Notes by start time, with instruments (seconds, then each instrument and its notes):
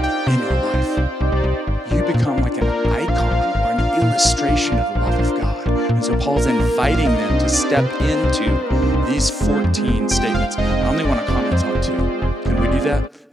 Already playing: analog polysynth D#4 G4 C5 D5
0.03 analog synth lead G5
0.27 fm bass C3, analog synth lead C5
0.38 analog polysynth D#4 G4 C5 D5
0.50 fm bass C2
0.62 analog polysynth D#4 G4 C5 D5
0.74 fm bass C2, analog polysynth D#4 G4 C5 D5
0.97 fm bass C2
1.20 fm bass C2, analog polysynth D#4 G4 C5 D5
1.32 fm bass C2
1.44 fm bass C2
1.67 fm bass G#1
1.91 fm bass A#1, analog polysynth D4 F4 A#4 D5
2.14 fm bass A#2
2.26 analog polysynth D4 F4 A#4 F5
2.38 fm bass A#1
2.49 analog polysynth D4 F4 A#4 D5
2.61 fm bass A#1, analog polysynth D4 F4 A#4 D5, analog synth lead A#4
2.85 fm bass A#1
3.08 fm bass A#1, analog polysynth D4 F4 A#4 C5, analog synth lead F5
3.20 fm bass A#1
3.31 fm bass A#1
3.55 fm bass G#1
3.78 fm bass A#1, analog polysynth D4 F4 A#4 D5, analog synth lead F5
4.01 fm bass A#2
4.13 analog polysynth D4 F4 A#4 D5
4.25 fm bass A#1
4.37 analog polysynth D4 F4 A#4 D5
4.48 fm bass A#1, analog polysynth D4 F4 A#4 D5
4.72 fm bass A#1
4.95 fm bass A#1, analog polysynth D4 F4 A#4 C5
5.07 fm bass A#1
5.19 fm bass A#1
5.42 fm bass G#1
5.66 fm bass A#1, analog polysynth A#3 D4 F4 A#4 D5
5.89 fm bass A#2
6.01 analog polysynth A#3 D4 F4 A#4 D5
6.12 fm bass A#1
6.24 analog polysynth A#3 D4 F4 A#4 D5
6.36 fm bass A#1, analog polysynth A#3 D4 F4 A#4 D5, analog synth lead A#4
6.59 fm bass A#1
6.83 fm bass A#1, analog polysynth A#3 D4 F4 A#4 D5, analog synth lead F5
6.94 fm bass A#1
7.06 fm bass A#1, analog synth lead D#5
7.30 fm bass C2, analog polysynth C4 D4 D#4 G4 C5
7.53 analog synth lead D5
7.77 fm bass C3, analog synth lead C5
7.88 analog polysynth C4 D4 D#4 G4 C5
8.00 fm bass C2
8.12 analog polysynth C4 D4 D#4 G4 C5
8.23 fm bass C2, analog polysynth C4 D4 D#4 G4 C5
8.47 fm bass C2
8.69 fm bass C2, analog polysynth C4 D4 D#4 G4 C5, analog synth lead A#4
8.82 fm bass C2
8.94 fm bass C2
9.17 fm bass G1
9.41 fm bass F1, analog polysynth G#3 C4 F4 G#4 C5
9.64 fm bass F2
9.76 analog polysynth G#3 C4 F4 G#4 C5
9.88 fm bass F1
9.99 analog polysynth G#3 C4 F4 G#4 C5
10.11 fm bass F1, analog polysynth G#3 C4 F4 G#4 C5, analog synth lead G5
10.34 fm bass F1, analog synth lead F5
10.58 fm bass F1, analog polysynth G#3 C4 F4 G#4 C5, analog synth lead D#5
10.69 fm bass F1
10.81 fm bass F1
11.05 fm bass G1, analog synth lead D5
11.28 fm bass F1, analog polysynth G#3 C4 F4 G#4 C5
11.51 fm bass F2, analog synth lead C5
11.63 analog polysynth G#3 C4 F4 G#4 C5
11.75 fm bass F1
11.87 analog polysynth G#3 C4 F4 G#4 C5
11.98 fm bass F1, analog polysynth G#3 C4 F4 G#4 C5
12.22 fm bass F1
12.45 fm bass F1, analog polysynth G#3 C4 F4 G#4 D5
12.57 fm bass F1
12.69 fm bass F1
12.92 fm bass G#1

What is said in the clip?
in your life you become like an icon or an illustration of the love of God. And so Paul's inviting them to step into these 14 statements. I only want to comment on two. Can we do that?